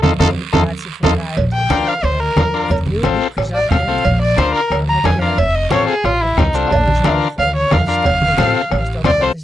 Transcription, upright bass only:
0.03 0.16 F2 loud
0.20 0.32 F2 loud
0.53 0.66 F2 medium
1.04 1.16 F2 medium
1.37 1.64 A#1 loud
1.69 1.83 D2 medium
2.03 2.30 D2 medium
2.37 2.64 F2 medium
2.70 2.97 F1 loud
3.04 3.17 A1 medium
3.37 3.64 A1 medium
3.71 3.98 C2 loud
4.05 4.31 A#1 loud
4.37 4.51 D2 loud
4.70 4.98 D2 medium
5.04 5.31 F2 medium
5.38 5.65 F1 loud
5.71 5.85 A1 medium
6.04 6.31 A1 medium
6.38 6.65 C2 medium
6.71 6.98 A#1 medium
7.05 7.18 D2 loud
7.38 7.65 D2 medium
7.72 7.98 F2 medium
8.05 8.32 F1 loud
8.38 8.52 A1 loud
8.72 8.99 A1 loud
9.05 9.32 C2 medium

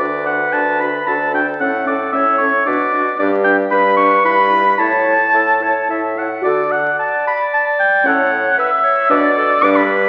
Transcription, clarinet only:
0.00 1.10 B4 medium
1.08 1.62 A4 medium
1.63 2.17 A4 medium
2.15 2.69 C#5 medium
2.68 2.94 B4 medium
2.94 3.06 F#4 medium
3.20 3.72 G4 medium
3.73 4.78 B4 loud
4.80 5.28 C#5 medium
5.34 5.65 A4 medium
5.63 5.90 C#5 medium
5.91 6.20 E5 medium
6.19 6.45 F#5 medium
6.99 8.07 D5 medium
8.05 8.57 C#5 medium
8.58 8.70 B4 medium
8.84 9.10 C#5 loud
9.10 9.22 B4 medium
9.37 9.65 A4 loud
9.63 10.08 B4 loud

